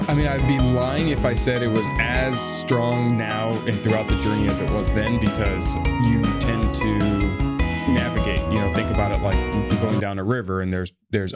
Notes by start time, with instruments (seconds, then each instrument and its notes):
Already playing: clean electric guitar G#2 E3 B3 D#4 F#4
0.01 clean electric guitar B4, snare, closed hi-hat
0.10 picked electric bass B1
0.20 picked electric bass E2, clean electric guitar B3, kick, closed hi-hat
0.39 picked electric bass D#2, clean electric guitar C#3 B3 D#4 G#4, kick, snare, closed hi-hat
0.43 clean electric guitar E4
0.59 clean electric guitar E2 G#3 D#4 F#4 D#5, picked electric bass E2, kick, closed hi-hat
0.80 clean electric guitar F#4, snare, closed hi-hat
0.89 picked electric bass E2
0.97 picked electric bass B1, clean electric guitar E3 B4, snare, closed hi-hat
1.17 picked electric bass G#2, clean electric guitar G#3 G#4, kick, snare, closed hi-hat
1.37 clean electric guitar D#4, kick, snare, closed hi-hat
1.56 clean electric guitar B2 D#5, closed hi-hat
1.66 picked electric bass G#2
1.75 clean electric guitar B4, snare, closed hi-hat
1.85 picked electric bass C#3
1.96 clean electric guitar G#3, kick, snare, closed hi-hat
2.05 picked electric bass E2
2.13 clean electric guitar E2 G#3 D#4 F#4 G#4, kick, closed hi-hat
2.33 clean electric guitar E2 G#3 D#4 F#4 D#5
2.55 clean electric guitar F#4
2.72 clean electric guitar E3 B4
2.92 clean electric guitar G#3 G#4
3.12 clean electric guitar D#4
3.30 clean electric guitar B2 D#5
3.51 clean electric guitar B4, snare
3.70 clean electric guitar G#3, snare
3.88 clean electric guitar E2 G#3 D#4 F#4 G#4, snare
4.08 picked electric bass C#2, clean electric guitar C#3 A#4, kick, crash
4.27 clean electric guitar B3, snare, closed hi-hat
4.37 picked electric bass C#2, clean electric guitar C#4
4.47 clean electric guitar G#3 D#5, snare, closed hi-hat
4.58 picked electric bass C#3, clean electric guitar B3
4.68 clean electric guitar E3 F#4 C#5, kick, closed hi-hat
4.79 picked electric bass G#1
4.87 clean electric guitar C#4, kick, closed hi-hat
4.97 picked electric bass C#2
5.07 clean electric guitar G#2 E4 B4, closed hi-hat
5.16 picked electric bass C#2
5.26 clean electric guitar C#4 E5, snare, closed hi-hat
5.35 picked electric bass C#2
5.46 clean electric guitar G#4, kick, closed hi-hat
5.55 picked electric bass E2
5.66 clean electric guitar C#3, kick, snare, closed hi-hat
5.75 picked electric bass E2
5.85 clean electric guitar C#3 A#4, kick, closed hi-hat
6.04 picked electric bass C#2, clean electric guitar C#4, closed hi-hat
6.23 picked electric bass G#1, clean electric guitar B3 D#5, snare, closed hi-hat
6.43 picked electric bass C#3, clean electric guitar E3 F#4 C#5, kick, closed hi-hat
6.62 picked electric bass C#2, clean electric guitar C#4, kick, closed hi-hat
6.81 picked electric bass G#1, clean electric guitar G#2 E4 B4, closed hi-hat
7.00 picked electric bass B1, clean electric guitar C#4 E5, snare, closed hi-hat
7.20 picked electric bass C#2, clean electric guitar G#4, kick, closed hi-hat
7.39 picked electric bass C#3, clean electric guitar C#3, kick, closed hi-hat
7.59 clean electric guitar E2 E3 G#3 D#4 B4, picked electric bass E2, kick, crash
7.63 clean electric guitar G#4
7.79 clean electric guitar D#4, closed hi-hat
7.86 picked electric bass E2
7.97 clean electric guitar G#3 D#5, snare, closed hi-hat
8.07 picked electric bass E3
8.17 clean electric guitar E3 G#4 C#5, kick, snare, closed hi-hat
8.26 picked electric bass B1
8.37 clean electric guitar D#4, kick, snare, closed hi-hat
8.46 picked electric bass E2
8.55 clean electric guitar B2 G#4 B4, closed hi-hat
8.65 picked electric bass E2
8.74 clean electric guitar D#4 E5, snare, closed hi-hat
8.84 picked electric bass E2
8.94 clean electric guitar G#4, kick, snare, closed hi-hat
9.04 picked electric bass G#2
9.14 clean electric guitar E2, kick, closed hi-hat
9.23 picked electric bass G#2
9.32 picked electric bass B1, clean electric guitar B2 F#3 A#3 D#4 F#4 A#4, kick, closed hi-hat
9.52 picked electric bass B1, clean electric guitar D#4, closed hi-hat
9.70 picked electric bass F#2, clean electric guitar A#3 D#5, snare, closed hi-hat
9.89 picked electric bass B2, clean electric guitar F#3 E4 C#5, snare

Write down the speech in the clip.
I mean, I'd be lying if I said it was as strong now and throughout the journey as it was then because you tend to navigate you know think about it like you're going down a river and there's there's